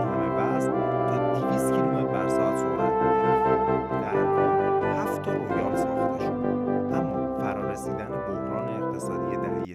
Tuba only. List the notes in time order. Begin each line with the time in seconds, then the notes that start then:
0.05 C2
0.73 B1
1.40 C2
2.77 C2
3.01 C2
3.23 C2
3.45 C2
3.67 C2
3.90 C2
4.13 G1
4.36 G1
4.58 G1
4.81 G1
5.04 G1
5.27 G1
5.50 A1
5.72 A1
5.96 A1
6.19 G1
6.42 G1
6.66 G1
6.90 C2
7.14 C2
7.38 C2
7.61 C2
7.85 C2
8.09 C2
8.33 C2
9.02 C2